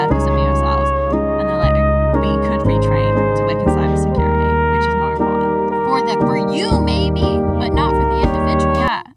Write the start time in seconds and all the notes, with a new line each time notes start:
Already playing: A#3 D#4 F4 G4 G#4 A#4
0.10 C#2 C#3 G#3 C#4 D#4 G#4 C#5
1.11 G#3 C#4 D#4 G#4 D#5
1.63 C#2
2.13 G#3 C#4 D#4 A#4 C#5
2.64 G#1 G#3 C#4 D#4 G#4 C5
3.15 G#3 C#4 D#4 G#4
3.66 D#2 D#3 G3 A#3 D#4 G4
4.11 C5
4.17 D#2 A#4
5.18 G3 A#3 D#4 G4 A#4
5.71 A#4
6.20 G3 A#3 D#4 G4, high tom
6.70 D#2 G3 A#3 D#4 A#4, mid tom
7.21 G3 A#3 D#4 G4, mid tom
7.48 mid tom
7.73 D#3 A#4, floor tom
7.98 floor tom
8.23 D#2 G3 A#3 D#4 G4 C#5, kick, closed hi-hat
8.74 closed hi-hat